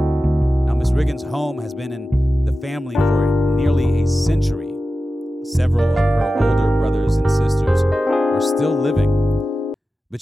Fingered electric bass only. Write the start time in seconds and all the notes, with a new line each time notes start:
Already playing: D2
0.24 D2
0.41 C2
0.84 B1
2.12 C2
2.98 G1
3.66 F1
3.84 F1
4.26 G1
5.55 F1
5.97 G1
6.40 G#1
7.07 G#1
7.25 G1
7.67 F1
8.96 G1